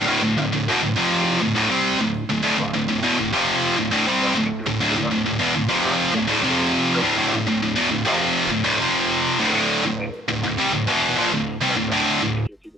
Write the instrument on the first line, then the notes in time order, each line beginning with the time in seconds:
distorted electric guitar
0.07 D2 A2
0.22 D2 A2
0.37 D2 A2
0.52 D2 A2
0.68 E2 B2
0.82 D2 A2
0.96 F2 C3 F3
1.40 D2 A2
1.55 D2 A2
1.70 C3 G3 C4
1.99 D2 A2
2.30 D2 A2
2.43 D2 A2
2.58 D2 A2
2.74 D2 A2
2.89 D2 A2
3.03 E2 B2
3.19 D2 A2
3.33 F2 C3 F3
3.77 D2 A2
3.92 D2 A2
4.08 C3 G3 C4
4.36 D2 A2
4.66 D2 A2
4.81 D2 A2
4.97 D2 A2
5.11 D2 A2
5.26 D2 A2
5.39 E2 B2
5.55 D2 A2
5.69 F2 C3 F3
6.13 D2 A2
6.27 D2 A2
6.43 F2 C3 F3
7.02 D2 A2
7.17 D2 A2
7.33 D2 A2
7.47 D2 A2
7.62 D2 A2
7.76 E2 B2
7.91 D2 A2
8.05 F2 C3 F3
8.50 D2 A2
8.64 D2 A2
8.79 F2 C3 F3
9.40 D2 A2
9.54 D2 A2 D3
9.84 D2 A2
10.29 D2 A2
10.44 D2 A2
10.58 C3 G3
10.73 D2 A2
10.87 E2 B2 E3
11.17 A#2 F3
11.33 D2 A2
11.62 C3 G3
11.77 D2 A2
11.92 D2 A2 D3
12.22 D2 A2